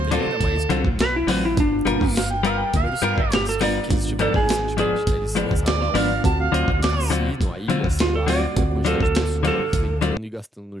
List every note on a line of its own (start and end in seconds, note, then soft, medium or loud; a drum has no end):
0.00 0.17 D2 medium
0.00 0.31 F#3 medium
0.00 0.31 A3 medium
0.00 0.31 C4 medium
0.00 0.31 F4 medium
0.00 0.13 C5 medium
0.11 0.29 D3 medium
0.11 0.29 F#3 medium
0.11 0.30 C4 medium
0.11 0.30 F4 medium
0.11 0.82 A4 loud
0.11 closed hi-hat medium
0.26 muted fingered electric bass stroke soft
0.41 0.65 D2 medium
0.41 kick medium
0.41 closed hi-hat medium
0.69 0.96 C2 medium
0.69 0.87 D3 medium
0.69 0.88 F#3 medium
0.69 0.88 C4 medium
0.69 0.88 F4 medium
0.69 closed hi-hat medium
0.85 kick medium
0.99 1.25 B1 medium
0.99 1.14 B4 loud
0.99 snare loud
0.99 closed hi-hat medium
1.16 1.29 E4 medium
1.27 1.54 A1 medium
1.27 1.45 D3 medium
1.27 1.54 F#3 medium
1.27 1.46 F#3 medium
1.27 1.54 A3 medium
1.27 1.55 C4 medium
1.27 1.46 C4 medium
1.27 1.55 F4 medium
1.27 1.46 F4 medium
1.27 open hi-hat medium
1.31 1.44 B4 medium
1.45 1.58 E4 medium
1.56 1.81 G1 medium
1.56 2.65 A#3 medium
1.56 2.65 B3 medium
1.56 2.65 D4 medium
1.56 2.15 D4 medium
1.56 2.65 F4 medium
1.56 kick loud
1.56 closed hi-hat medium
1.85 1.98 G1 medium
1.85 2.03 G3 medium
1.85 2.04 B3 medium
1.85 2.04 F4 medium
1.85 2.04 A#4 medium
1.85 closed hi-hat medium
2.01 2.62 G1 medium
2.01 kick medium
2.01 snare soft
2.16 2.30 F5 medium
2.16 snare medium
2.16 closed hi-hat medium
2.30 2.44 G5 medium
2.43 2.62 G3 medium
2.43 2.62 B3 medium
2.43 2.62 F4 medium
2.43 2.63 A#4 medium
2.43 2.61 F5 medium
2.43 closed hi-hat medium
2.60 2.73 G5 medium
2.73 2.86 D2 medium
2.73 3.03 F5 medium
2.73 kick medium
2.73 closed hi-hat medium
3.02 3.15 G2 medium
3.02 3.20 G3 medium
3.02 3.20 B3 medium
3.02 3.21 F4 medium
3.02 3.21 A#4 loud
3.02 3.32 F5 medium
3.02 closed hi-hat medium
3.17 3.79 G1 medium
3.17 kick medium
3.32 3.48 G4 medium
3.32 snare loud
3.32 closed hi-hat medium
3.49 3.62 A4 medium
3.49 snare soft
3.61 3.79 G3 medium
3.61 3.88 A#3 medium
3.61 3.79 B3 medium
3.61 3.88 B3 medium
3.61 3.89 D4 medium
3.61 3.79 F4 medium
3.61 3.89 F4 medium
3.61 3.80 A#4 medium
3.61 4.19 D5 medium
3.61 open hi-hat medium
3.90 4.27 G#1 medium
3.90 4.99 A#3 medium
3.90 4.99 B3 medium
3.90 4.99 D4 medium
3.90 4.99 F4 medium
3.90 kick loud
3.90 closed hi-hat medium
4.19 4.37 G#2 medium
4.19 4.37 F3 medium
4.19 4.38 B3 medium
4.19 4.38 D4 medium
4.19 4.35 A4 medium
4.19 closed hi-hat medium
4.34 4.83 G#1 medium
4.34 4.77 G#4 medium
4.34 kick medium
4.34 snare soft
4.49 snare loud
4.49 closed hi-hat medium
4.77 4.95 G#2 medium
4.77 4.95 F3 medium
4.77 4.96 B3 medium
4.77 4.96 D4 medium
4.77 5.92 G#4 medium
4.77 closed hi-hat medium
4.93 muted fingered electric bass stroke soft
5.07 5.43 G#1 medium
5.07 kick medium
5.07 closed hi-hat medium
5.35 5.53 G#2 medium
5.35 5.54 F3 medium
5.35 5.54 B3 medium
5.35 5.54 D4 medium
5.35 closed hi-hat medium
5.51 5.88 D2 medium
5.51 kick medium
5.66 5.98 D5 medium
5.66 snare loud
5.66 closed hi-hat medium
5.82 snare soft
5.94 6.19 G#1 medium
5.94 6.12 G#2 medium
5.94 6.12 F3 medium
5.94 6.21 A#3 medium
5.94 6.21 B3 medium
5.94 6.12 B3 medium
5.94 6.22 D4 medium
5.94 6.13 D4 loud
5.94 6.22 F4 medium
5.94 6.24 F5 medium
5.94 open hi-hat medium
6.24 6.48 D2 medium
6.24 7.32 A3 medium
6.24 7.32 C4 medium
6.24 7.32 F4 medium
6.24 7.32 F#4 medium
6.24 6.38 A5 medium
6.24 kick loud
6.24 closed hi-hat medium
6.40 6.82 F5 medium
6.52 6.65 D2 medium
6.52 6.70 D3 medium
6.52 6.70 F#3 medium
6.52 6.71 C4 loud
6.52 6.71 F4 loud
6.52 closed hi-hat medium
6.68 7.29 D2 medium
6.68 kick medium
6.83 7.11 D5 medium
6.83 snare loud
6.83 closed hi-hat medium
7.10 7.28 D3 medium
7.10 7.29 F#3 medium
7.10 7.29 C4 medium
7.10 7.29 F4 medium
7.10 closed hi-hat medium
7.41 7.53 A1 medium
7.41 kick medium
7.41 closed hi-hat medium
7.68 7.86 D3 medium
7.68 7.82 D3 medium
7.68 7.87 F#3 medium
7.68 7.87 C4 medium
7.68 7.87 F4 medium
7.68 closed hi-hat medium
7.84 8.45 D2 medium
7.84 kick medium
7.99 8.14 F4 medium
7.99 snare loud
7.99 closed hi-hat medium
8.15 8.28 A4 medium
8.27 8.45 D3 medium
8.27 8.45 F#3 medium
8.27 8.55 A3 medium
8.27 8.55 C4 medium
8.27 8.45 C4 medium
8.27 8.55 F4 medium
8.27 8.46 F4 medium
8.27 8.55 F#4 medium
8.27 8.85 D5 medium
8.27 open hi-hat medium
8.56 8.93 D2 medium
8.56 9.64 A3 medium
8.56 9.64 C4 medium
8.56 9.65 F4 medium
8.56 9.65 F#4 medium
8.56 kick loud
8.56 closed hi-hat medium
8.85 9.03 D3 medium
8.85 9.03 F#3 medium
8.85 9.04 C4 medium
8.85 9.04 F4 medium
8.85 9.01 A4 medium
8.85 closed hi-hat medium
9.00 9.49 D2 medium
9.00 9.44 A4 medium
9.00 kick medium
9.15 snare medium
9.15 closed hi-hat medium
9.43 9.61 D3 medium
9.43 9.62 F#3 medium
9.43 9.62 C4 medium
9.43 9.62 F4 medium
9.43 snare soft
9.43 closed hi-hat medium
9.47 10.17 A4 medium
9.59 muted fingered electric bass stroke soft
9.73 10.10 D2 medium
9.73 kick medium
9.73 closed hi-hat medium
10.01 10.17 D3 medium
10.01 10.17 F#3 medium
10.01 10.17 C4 medium
10.01 10.17 F4 medium
10.01 closed hi-hat medium